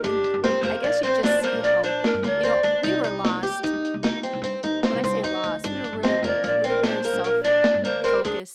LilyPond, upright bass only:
\new Staff \with { instrumentName = "Upright bass" } { \clef bass \time 7/4 \key g \phrygian \tempo 4 = 150 g,,8 r16 g,,8 r16 f,,16 r16 bes,,4.~ bes,,16 bes,,4. g,16 d,4 d,16 r16 | c,2 r16 ees,16 r16 c,8 r8 c,16 g,16 r16 ees,8 r16 c,16 c,8 ees,16 r16 d,8 | g,,8 r16 g,,8 r16 f,,16 r16 bes,,4.~ bes,,16 bes,,4. g,16 d,4 d,16 r16 | }